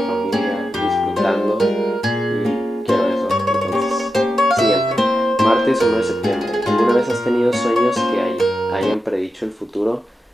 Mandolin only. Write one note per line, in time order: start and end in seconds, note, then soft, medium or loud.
0.00 0.30 A#4 medium
0.32 0.71 G#4 medium
0.74 1.18 G4 medium
1.16 1.59 C5 medium
1.60 2.00 A#4 medium
2.04 2.84 G#4 loud
2.89 3.30 C5 medium
3.31 3.38 C#5 medium
3.39 3.46 C#5 medium
3.47 3.53 C#5 medium
3.54 3.60 C#5 medium
3.61 3.67 C#5 medium
3.68 3.74 C#5 soft
3.75 3.80 C#5 medium
3.82 3.90 C#5 medium
3.91 3.98 C#5 medium
3.99 4.06 C#5 medium
4.15 4.21 C5 loud
4.38 4.50 C#5 loud
4.51 4.57 F5 medium
4.58 4.90 E5 loud
4.91 4.97 C#5 medium
4.98 5.37 C5 loud
5.39 5.78 C5 loud
5.80 6.20 A#4 loud
6.24 6.31 G#4 medium
6.33 6.40 G#4 medium
6.41 6.46 G#4 medium
6.47 6.52 G#4 medium
6.53 6.61 G#4 medium
6.62 6.90 F4 medium
6.62 6.66 G#4 medium
6.68 6.76 G#4 medium
6.78 6.86 G#4 medium
6.89 7.08 A#4 medium
7.10 7.50 A#4 medium
7.53 7.74 C#5 medium
7.76 7.96 C#5 medium
7.96 8.36 C5 medium
8.40 8.82 A#4 loud
8.83 8.94 C5 medium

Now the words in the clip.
familia disfrutando y quiero eso. Entonces, siguiente. Martes 1 de septiembre. ¿Alguna vez has tenido sueños que hay, hayan predicho el futuro?